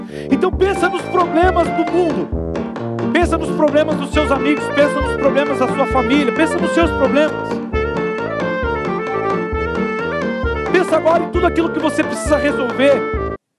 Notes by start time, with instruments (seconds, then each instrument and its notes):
0.08 tuba D2
0.30 nylon-string guitar G3 A#3 D4 G4
0.53 tuba D2, davul low
0.73 nylon-string guitar F3 A3 D4 F4, accordion G5, davul high
0.88 davul high
0.99 tuba A1, davul high
1.20 nylon-string guitar F3 A3 D4 F4, accordion F5, davul high
1.34 davul high
1.42 tuba D2, accordion E5, davul low
1.63 nylon-string guitar F3 A3 D4 F4, accordion F5, davul high
1.76 davul high
1.88 tuba D2, accordion A5, davul high
2.10 nylon-string guitar F3 A3 D4 F4, davul high
2.22 davul high
2.32 tuba E2, davul low
2.54 nylon-string guitar G3 A#3 E4 G4, davul high
2.66 davul high
2.76 tuba A#2, davul high
2.99 nylon-string guitar G3 A#3 E4, davul high
3.03 nylon-string guitar G4
3.12 davul high
3.22 tuba D2, davul low
3.34 davul high
3.46 nylon-string guitar F3 A3 D4 F4
3.56 davul high
3.67 tuba A1, davul high
3.80 davul high
3.90 nylon-string guitar F3 A3 D4 F4, davul high
4.02 davul high
4.12 tuba D2, clarinet A4, accordion A5, davul low
4.25 clarinet A#4, accordion A#5
4.35 nylon-string guitar F3 A3 D4 F4 A4, clarinet A4, accordion A5, davul high
4.46 davul high
4.57 tuba A1, clarinet A#4, accordion A#5, davul high
4.70 clarinet D5, accordion D6
4.78 nylon-string guitar F3 A3 D4 F4 A4, accordion C6, davul high
4.84 clarinet C5
5.00 tuba D2, accordion A#5, davul low
5.06 clarinet A#4
5.18 clarinet A4, accordion A5
5.23 nylon-string guitar F3 A3 D4 F4 A4, davul high
5.27 clarinet F4 G4, accordion F5 G5
5.33 clarinet G4, accordion G5, davul high
5.39 clarinet A4, accordion A5
5.46 tuba A1, davul high
5.51 clarinet G4, accordion G5
5.67 nylon-string guitar F3 A3 D4 F4 A4, davul high
5.74 clarinet A4, accordion A5
5.91 tuba E2, accordion A5, davul low
5.96 clarinet A4
6.05 clarinet A#4, accordion A#5
6.13 nylon-string guitar G3 A#3 E4 G4 A#4, accordion A5, davul high
6.19 clarinet A4
6.24 davul high
6.36 tuba F2, accordion A#5, davul high
6.42 clarinet A#4
6.50 clarinet D5, accordion D6
6.58 nylon-string guitar G3 A#3 E4 G4 A#4, accordion C6, davul high
6.62 clarinet C5
6.81 tuba G2, accordion A#5, davul low
6.85 clarinet A#4
7.04 nylon-string guitar G3 A#3 D4 G4 A#4, clarinet A4, accordion A5, davul high
7.16 clarinet A#4, accordion A#5, davul high
7.27 tuba A1, davul high
7.39 davul high
7.49 nylon-string guitar G3 A#3 D4 G4 A#4, davul high
7.63 davul high
7.71 tuba D2, clarinet A4, accordion A5, davul low
7.84 clarinet A#4, accordion A#5
7.94 nylon-string guitar F3 A3 D4 F4 A4, clarinet A4, accordion A5, davul high
8.07 davul high
8.18 tuba A1, clarinet A#4, accordion A#5, davul high
8.27 clarinet D5 E5, accordion E6
8.32 accordion D6
8.40 nylon-string guitar F3 A3 D4 F4 A4, clarinet C5, davul high
8.46 accordion C6
8.62 tuba D2, clarinet A#4, accordion A#5, davul low
8.75 clarinet A4, accordion A5
8.85 nylon-string guitar F3 A3 D4 F4 A4, accordion G5, davul high
8.89 clarinet G4
8.96 clarinet A4, davul high
9.00 accordion A5
9.07 tuba A1, accordion G5, davul high
9.14 clarinet G4 A4, accordion A5
9.22 clarinet G4, accordion G5
9.30 nylon-string guitar F3 A3 D4 F4 A4, clarinet A4, accordion A5, davul high
9.52 tuba E2, clarinet A4, accordion A5, davul low
9.67 clarinet A#4, accordion A#5
9.75 nylon-string guitar G3 A#3 E4 G4 A#4, clarinet A4, davul high
9.80 accordion A5
9.88 davul high
9.99 tuba E2, clarinet A#4, accordion A#5, davul high
10.10 clarinet D5, accordion D6
10.21 nylon-string guitar G3 A#3 E4 G4 A#4, clarinet C5, accordion C6, davul high
10.43 tuba D2, clarinet A#4, accordion A#5, davul low
10.54 clarinet A4, accordion A5, davul high
10.66 nylon-string guitar F3 A3 D4 F4 A4, clarinet G4, accordion G5, davul high
10.88 tuba A1, clarinet F4, accordion F5, davul high
11.00 davul high
11.11 nylon-string guitar F3 A3 D4, davul high
11.15 nylon-string guitar F4 A4
11.23 davul high
11.33 tuba D2, clarinet A4, davul low
11.47 clarinet A4, davul high
11.58 nylon-string guitar A3 D4 F4 A4, clarinet A#4
11.79 tuba A1, clarinet D5, davul high
11.92 davul high
12.02 nylon-string guitar A3 D4 F4 A4, clarinet D5, davul high
12.15 clarinet E5
12.24 tuba D2, clarinet D5, davul low
12.37 davul high
12.48 nylon-string guitar A3 D4 F4 A4, clarinet A#4, davul high
12.69 tuba A1, clarinet A4, davul high
12.81 davul high
12.91 nylon-string guitar A3 D4 F4 A4, davul high
13.13 tuba A1, davul low
13.18 clarinet G4
13.26 davul high
13.30 clarinet G4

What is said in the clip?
Então pensa nos problemas do mundo. Pensa nos problemas dos seus amigos, pensa nos problemas da sua família, pensa nos seus problemas. Pensa agora em tudo aquilo que você precisa resolver.